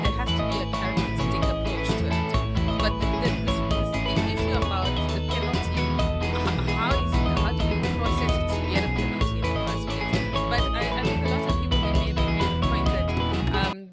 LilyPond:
<<
  \new Staff \with { instrumentName = "Clean electric guitar" } { \time 5/4 \key e \major \tempo 4 = 131 cis''8 b'16 dis''16 cis''16 b'16 cis''16 gis'16 b'8 cis''8 dis''8 gis'16 b'16 a'8 a'8 | cis''8 b'16 dis''16 cis''16 b'16 cis''16 gis'16 b'8 cis''8 dis''8 gis'16 b'16 a'8 a'8 | cis''8 b'16 dis''16 cis''16 b'16 dis''16 gis'16 b'8 cis''8 dis''8 gis'16 b'16 gis'8 gis'8 | cis''8 b'16 dis''16 cis''16 b'16 dis''16 gis'16 b'8 cis''8 dis''8 gis'16 b'16 gis'8 gis'8 |
cis''8 b'16 dis''16 cis''16 b'16 cis''16 gis'16 b'8 cis''8 dis''8 gis'16 b'16 a'8 a'8 | cis''8 b'16 dis''16 cis''16 b'16 dis''16 gis'16 b'8 cis''8 dis''8 gis'16 b'16 gis'8 gis'8 | }
  \new Staff \with { instrumentName = "Clean electric guitar" } { \time 5/4 \key e \major << { r8 e'8 gis'8 e'4 cis'8 gis'8 e'4 e'8 | r8 e'8 gis'8 e'4 cis'8 gis'8 e'4 e'8 | <b dis' gis'>8 dis'8 a'8 dis'4 b8 a'8 dis'4 dis'8 | r8 dis'8 a'8 dis'4 a16 b16 a'8 dis'4. |
r8 e'8 gis'8 e'4 cis'8 gis'8 e'4 e'8 | r8 e'8 e'16 fis'16 e'4 cis'8 gis'8 e'4. | } \\ { a,4. e4 e4. a,4 | a,4. e4 e4. a,4 | r2 r8 b,4. e,4 | e,2~ e,8 b,4. fis,8 gis,8 |
a,4. e4 e4. a,4 | e,4. e4 b,4. fis,8 gis,8 | } >> }
  \new Staff \with { instrumentName = "Overdriven electric guitar" } { \time 5/4 \key e \major r8 <e a cis' e'>8 r8 <e a cis' e'>8 r8 <e a cis' e'>8 r8 <e a cis' e'>8 r8 <e a cis' e'>8 | r8 <e a cis' e'>8 r8 <e a cis' e'>8 r8 <e a cis' e'>8 r8 <e a cis' e'>8 r8 <e a cis' e'>8 | r8 <e gis b e'>8 r8 <e gis b e'>8 r8 <e gis b e'>8 r8 <e gis b e'>8 r8 <e gis b e'>8 | r8 <e gis b e'>8 r8 <e gis b e'>8 r8 <e gis b e'>8 r8 <e gis b e'>8 r8 <e gis b e'>8 |
r8 <e a cis' e'>8 r8 <e a cis' e'>8 r8 <e a cis' e'>8 r8 <e a cis' e'>8 r8 <e a cis' e'>8 | r8 <e gis b e'>8 r8 <e gis b e'>8 r8 <e gis b e'>8 r8 <e gis b e'>8 r8 <e gis b e'>8 | }
  \new Staff \with { instrumentName = "Fingered electric bass" } { \clef bass \time 5/4 \key e \major a,,8 e,16 gis,,4~ gis,,16 a,,16 a,,16 gis,,8. a,,4 e,8 r16 | a,,8 e,16 gis,,4~ gis,,16 a,,16 a,,16 gis,,8. a,,16 gis,,8 fis,,8 e,,8 | e,,8 b,,16 dis,4~ dis,16 e,,16 e,,16 dis,8. e,,4 b,,8 r16 | e,,8 b,,16 dis,4~ dis,16 e,,16 e,,16 dis,8. e,,4 b,,8 r16 |
a,,8 e,16 gis,,4~ gis,,16 a,,16 a,,16 gis,,8. a,,4 e,8 r16 | e,,8 b,,16 cis,4~ cis,16 e,,16 e,,16 cis,8. e,,4 b,,8 r16 | }
  \new DrumStaff \with { instrumentName = "Drums" } \drummode { \time 5/4 <hh bd>8 hh8 hh8 hh8 <hh sn>8 hh8 <hh bd>8 hh8 <hh sn>8 <hh sn>8 | <hh bd>8 <hh bd>8 <hh bd>8 <hh bd>8 <hh sn>8 <hh bd>8 <hh bd>8 hh8 \tuplet 3/2 { <hh sn>16 r16 r16 bd16 r16 bd16 } | <hh bd>8 hh8 hh8 hh8 <hh sn>8 <hh sn>8 <hh bd sn>8 <hh sn>8 <hh sn>8 hh8 | <hh bd>8 <hh bd>8 <hh bd>8 <hh bd>8 <hh sn>8 <hh bd>8 <hh bd>8 hh8 <hh sn>8 hh8 |
<hh bd>8 hh8 hh8 hh8 <hh sn>8 hh8 <hh bd>8 <hh sn>8 <hh sn>8 hh8 | <hh bd>8 <hh bd>8 <hh bd>8 <hh bd>8 <hh sn>8 <hh bd>8 \tuplet 3/2 { <bd sn>8 r8 toml8 sn8 tomfh8 sn8 } | }
>>